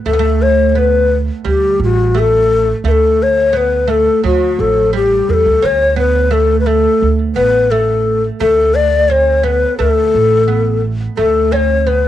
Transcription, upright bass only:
0.06 1.28 D2 medium
1.45 1.76 D2 medium
1.80 2.71 A1 medium
2.84 4.06 D2 medium
4.24 4.54 D2 medium
4.59 5.20 A1 medium
5.29 5.44 E2 medium
5.46 5.61 D2 medium
5.63 6.85 D2 medium
7.02 7.32 D2 medium
7.37 8.28 A1 medium
8.41 9.63 D2 medium
9.80 10.10 D2 medium
10.15 11.06 A1 medium
11.19 12.08 D2 medium

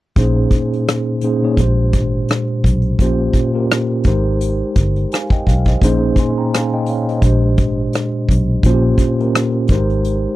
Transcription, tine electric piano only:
0.17 1.16 A#2 medium
0.17 1.17 A#3 medium
0.17 1.17 C#4 medium
0.17 1.17 D#4 medium
0.17 1.17 G#4 medium
0.17 1.17 C5 medium
1.23 1.41 A#2 medium
1.23 1.41 A#3 medium
1.23 1.41 C#4 medium
1.23 1.41 D#4 medium
1.23 1.41 G#4 medium
1.23 1.41 C5 medium
1.43 1.57 A#2 medium
1.43 1.58 A#3 medium
1.43 1.58 C#4 medium
1.43 1.59 D#4 medium
1.43 1.59 G#4 medium
1.43 1.59 C#5 medium
1.58 2.91 A#2 medium
1.58 2.92 G#3 medium
1.58 2.92 D4 medium
1.58 2.92 G4 medium
1.58 2.92 C5 medium
3.00 3.50 A#2 medium
3.00 3.50 A#3 medium
3.00 3.51 C#4 medium
3.00 3.51 F4 medium
3.00 3.51 G4 medium
3.00 3.51 C5 medium
3.54 4.02 A#2 medium
3.54 4.02 A#3 medium
3.54 4.02 C#4 soft
3.54 4.02 F4 medium
3.54 4.03 G4 medium
3.54 4.03 A#4 medium
4.05 5.38 G#3 medium
4.05 5.39 D#4 medium
4.05 5.39 G4 medium
4.05 5.39 A#4 medium
4.05 5.12 C5 medium
5.13 5.30 F5 soft
5.13 5.30 G#5 soft
5.32 5.46 D#5 soft
5.32 5.46 G5 medium
5.48 5.65 F5 medium
5.67 5.83 C5 soft
5.67 6.00 D#5 soft
5.82 6.82 A#2 medium
5.82 6.82 A#3 medium
5.82 6.82 C#4 medium
5.82 6.82 D#4 medium
5.82 6.82 G#4 medium
5.82 6.18 C5 loud
6.19 6.36 G#5 soft
6.19 6.36 C6 medium
6.38 6.53 G5 soft
6.38 6.52 A#5 soft
6.54 6.71 F5 soft
6.54 6.71 G#5 medium
6.73 6.88 D#5 medium
6.73 6.87 G5 medium
6.89 7.07 C#5 soft
6.89 7.07 F5 medium
7.09 7.25 C5 soft
7.09 7.41 D#5 medium
7.24 8.57 A#2 medium
7.24 8.57 G#3 medium
7.24 8.57 D4 medium
7.24 8.57 G4 medium
7.24 8.57 C5 medium
8.65 9.15 A#2 loud
8.65 9.15 A#3 medium
8.65 9.15 C#4 medium
8.65 9.16 F4 medium
8.65 8.72 F#4 medium
8.65 9.16 C5 loud
8.73 9.19 G4 medium
9.19 9.67 A#2 medium
9.19 9.67 A#3 medium
9.19 9.67 C#4 medium
9.19 9.67 F4 medium
9.19 9.67 G4 medium
9.19 9.68 A#4 medium
9.70 10.35 G#3 medium
9.70 10.35 D#4 medium
9.70 10.35 G4 medium
9.70 10.35 A#4 medium
9.70 10.35 C5 medium

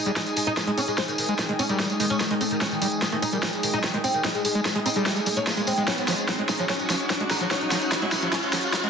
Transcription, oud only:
0.06 0.10 G#3 medium
0.16 0.21 G#3 medium
0.37 0.41 G#3 medium
0.47 0.51 D#4 medium
0.57 0.61 G#3 medium
0.67 0.72 G#3 medium
0.78 0.82 C#4 medium
0.88 0.92 G#3 medium
0.98 1.02 C4 medium
1.08 1.12 D#3 medium
1.18 1.23 D#3 medium
1.39 1.43 D#3 medium
1.49 1.53 D#3 medium
1.59 1.63 C#4 medium
1.69 1.74 D#3 medium
1.80 1.84 D#3 medium
2.00 2.04 D#3 medium
2.10 2.14 C#4 loud
2.20 2.25 D#3 medium
2.31 2.35 D#3 medium
2.41 2.45 A3 medium
2.51 2.55 D#3 medium
2.61 2.66 C#4 loud
2.71 2.76 D#3 medium
2.82 2.86 D#3 medium
3.02 3.06 D#3 medium
3.12 3.17 D#3 medium
3.22 3.27 D#4 loud
3.33 3.37 D#3 medium
3.43 3.47 D#3 medium
3.63 3.68 D#3 medium
3.73 3.78 D#4 medium
3.84 3.88 D#3 medium
3.94 3.98 D#3 medium
4.04 4.08 C4 medium
4.14 4.19 D#3 medium
4.24 4.29 D#4 loud
4.35 4.39 G#3 medium
4.45 4.49 G#3 medium
4.65 4.70 G#3 medium
4.75 4.80 G#3 medium
4.86 4.90 D#4 medium
4.96 5.00 G#3 medium
5.06 5.10 G#3 medium
5.27 5.31 G#3 medium
5.37 5.41 C#4 medium
5.47 5.51 G#3 medium
5.57 5.61 G#3 medium
5.67 5.72 C4 medium
5.78 5.82 G#3 medium
5.88 5.92 C#4 medium
5.98 6.02 F#3 medium
6.08 6.12 F#3 medium
6.29 6.33 F#3 medium
6.39 6.43 F#3 medium
6.49 6.53 D#4 medium
6.59 6.63 F#3 medium
6.69 6.74 C#4 medium
6.80 6.84 F#3 medium
6.90 6.94 F#3 medium
7.10 7.14 F#3 medium
7.20 7.25 F#3 medium
7.31 7.35 D#4 medium
7.41 7.45 F#3 medium
7.51 7.55 C#4 medium
7.61 7.65 F#3 medium
7.71 7.76 F#3 medium
7.92 7.96 F#3 medium
8.02 8.06 F#3 medium
8.12 8.17 D#4 medium
8.22 8.27 F#3 medium
8.33 8.37 C#4 loud
8.43 8.47 F#3 medium
8.53 8.57 F#3 medium
8.73 8.78 F#3 medium
8.84 8.88 F#3 medium

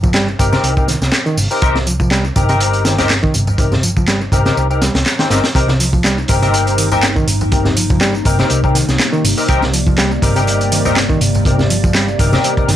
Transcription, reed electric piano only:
0.03 0.13 F3 medium
0.14 0.27 G3 loud
0.39 0.49 C3 medium
0.53 0.57 C3 medium
0.89 0.98 D#3 medium
1.26 1.37 D#3 loud
1.38 1.47 C3 medium
1.62 1.72 C3 medium
1.75 1.86 C3 medium
1.87 1.92 F3 medium
2.00 2.10 F3 medium
2.11 2.24 G3 loud
2.36 2.45 C3 medium
2.49 2.54 C3 medium
2.85 2.95 D#3 medium
3.23 3.34 D#3 loud
3.34 3.44 C3 medium
3.58 3.68 C3 medium
3.72 3.82 C3 medium
3.83 3.89 F3 medium
3.96 4.07 F3 medium
4.08 4.21 G3 loud
4.32 4.42 C3 medium
4.46 4.51 C3 medium
4.81 4.94 G3 medium
5.19 5.24 D#3 medium
5.31 5.43 C4 medium
5.55 5.65 C3 medium
5.68 5.79 C3 medium
5.80 5.86 F3 medium
5.93 6.03 F3 medium
6.04 6.17 G3 loud
6.29 6.38 C3 medium
6.42 6.47 C3 medium
6.78 6.88 D#3 medium
7.16 7.27 D#3 loud
7.27 7.37 C3 medium
7.52 7.61 C3 medium
7.65 7.76 C3 medium
7.77 7.82 F3 medium
7.90 8.00 F3 medium
8.01 8.14 G3 loud
8.26 8.35 C3 medium
8.39 8.44 C3 medium
8.75 8.84 D#3 medium
9.13 9.24 D#3 loud
9.24 9.34 C3 medium
9.49 9.58 C3 medium
9.62 9.72 C3 medium
9.73 9.79 F3 medium
9.87 9.97 F3 medium
9.98 10.11 G3 loud
10.22 10.32 C3 medium
10.36 10.41 C3 medium
10.71 10.81 D#3 medium
11.10 11.20 D#3 loud
11.21 11.30 C3 medium
11.45 11.55 C3 medium
11.58 11.69 C3 medium
11.70 11.76 F3 medium
11.83 11.93 F3 medium
11.94 12.07 G3 loud
12.19 12.29 C3 medium
12.32 12.37 C3 medium
12.68 12.76 D#3 medium

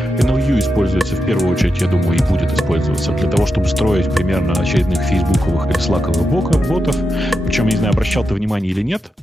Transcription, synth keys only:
0.00 0.24 A#2 medium
0.00 0.23 A#3 medium
0.00 0.23 G#4 medium
0.00 0.23 C5 medium
0.00 0.23 D#5 medium
0.20 1.24 C3 medium
0.20 1.24 C4 medium
0.20 1.25 F#4 medium
0.20 1.26 A#4 medium
0.24 1.26 D#5 loud
2.17 2.57 C3 medium
2.17 2.58 C4 medium
2.17 2.57 F#4 medium
2.17 2.59 A#4 medium
2.21 2.59 D#5 medium
2.56 3.22 D3 medium
2.56 3.22 D4 medium
2.56 3.23 F#4 medium
2.56 3.23 B4 medium
2.60 3.24 E5 medium
3.35 4.40 C#3 medium
3.35 4.40 C#4 medium
3.35 4.41 F4 medium
3.35 4.41 A#4 medium
3.39 4.42 D#5 medium
4.56 4.92 G#5 medium
4.96 5.70 F5 medium
5.33 6.11 C#3 medium
5.33 6.11 C#4 medium
5.33 6.12 F4 medium
5.33 6.12 A#4 medium
5.37 5.43 C#5 medium
5.44 5.73 D#5 medium
5.74 6.49 D#5 medium
6.51 7.56 F3 medium
6.51 7.56 C4 medium
6.51 7.57 G4 medium
6.51 7.57 G#4 medium
6.55 6.61 C#5 medium
6.62 7.61 D#5 medium

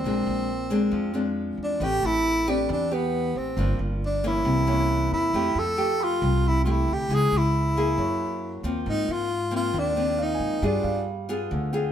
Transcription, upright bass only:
0.04 0.25 A#1 medium
0.27 0.89 A#1 medium
0.92 1.54 F2 medium
1.57 1.78 E2 medium
1.80 2.01 A1 medium
2.03 2.65 A1 medium
2.69 3.31 E2 loud
3.35 3.56 A1 medium
3.57 3.77 G1 medium
3.79 4.41 G1 medium
4.45 5.07 C2 loud
5.11 5.32 E2 medium
5.34 5.54 F2 medium
5.55 6.17 F2 medium
6.22 6.84 C2 loud
6.88 7.08 D2 medium
7.09 7.30 C#2 medium
7.32 7.94 C#2 medium
7.98 8.60 F#2 medium
8.63 8.84 D#2 medium
8.86 9.07 G#2 medium
9.08 9.70 G#2 medium
9.74 10.36 D#2 medium
10.39 10.60 G#2 medium
10.62 10.83 G2 medium
10.84 11.46 G2 medium
11.51 11.91 D2 medium

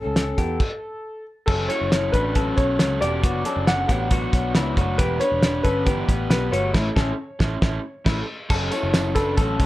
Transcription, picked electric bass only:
0.06 0.34 C#2 medium
0.38 0.57 E2 medium
1.48 1.67 F#1 medium
1.81 2.09 F#1 medium
2.14 2.51 A1 medium
2.58 2.77 B1 medium
2.80 2.98 C#2 medium
3.02 3.20 E1 medium
3.24 3.42 F#1 medium
3.57 3.85 F#1 medium
3.89 4.27 A1 medium
4.33 4.52 B1 medium
4.56 4.74 C#2 medium
4.77 4.96 F#1 medium
4.99 5.18 E1 loud
5.32 5.60 E1 medium
5.65 6.02 G1 medium
6.09 6.27 A1 medium
6.30 6.49 B1 medium
6.53 6.71 G1 medium
6.75 6.89 A1 medium
6.97 7.11 A1 loud
7.41 7.55 A1 loud
7.62 7.77 A1 loud
8.06 8.21 A1 loud
8.50 8.69 F#1 medium
8.83 9.35 F#1 medium
9.38 9.57 A1 loud
9.60 9.66 C#2 medium

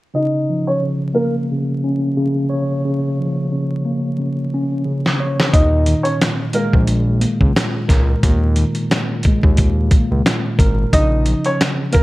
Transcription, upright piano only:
0.15 0.65 D#4 medium
0.15 0.64 D#5 medium
0.67 0.81 C#4 medium
0.67 0.80 C#5 medium
1.15 1.33 A#3 medium
1.15 1.32 A#4 medium
5.53 6.03 D#4 medium
5.53 6.03 D#5 medium
6.03 6.18 C#4 medium
6.03 6.18 C#5 medium
6.55 6.72 A#3 medium
6.55 6.72 A#4 medium
10.93 11.43 D#4 medium
10.93 11.43 D#5 medium
11.46 11.59 C#4 medium
11.46 11.59 C#5 medium
11.93 12.02 A#3 medium
11.93 12.02 A#4 medium

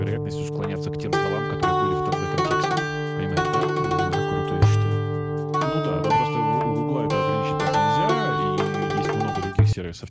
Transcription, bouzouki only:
1.13 1.62 G4 medium
1.63 2.12 F#4 medium
2.12 2.37 G4 medium
2.38 2.44 F#4 medium
2.45 2.51 D#4 medium
2.51 2.63 F#4 medium
2.63 2.70 G4 medium
2.71 2.77 F#4 medium
2.77 3.37 G4 medium
3.37 3.44 F#4 medium
3.45 3.52 F#4 medium
3.53 3.60 F#4 medium
3.61 3.67 F#4 medium
3.69 3.75 F#4 soft
3.76 3.83 F#4 soft
3.84 3.90 F#4 medium
3.91 3.97 F#4 medium
3.99 4.06 F#4 medium
4.13 4.61 G4 medium
4.62 5.53 G4 medium
5.54 5.61 F#4 medium
5.61 6.04 D#4 medium
6.04 6.10 C4 medium
6.10 7.10 D4 medium
7.10 7.61 C4 medium
7.60 7.67 D4 medium
7.66 7.74 C4 medium
7.74 8.09 D4 medium
8.09 8.57 F#4 medium
8.58 8.65 G4 medium
8.66 8.73 G4 soft
8.74 8.81 G4 soft
8.82 8.89 G4 soft
8.90 8.96 G4 medium
8.97 9.04 G4 soft
9.05 9.12 G4 medium
9.13 9.19 G4 soft
9.20 9.27 G4 soft
9.28 9.34 G4 soft
9.35 9.41 G4 medium
9.43 9.50 G4 soft

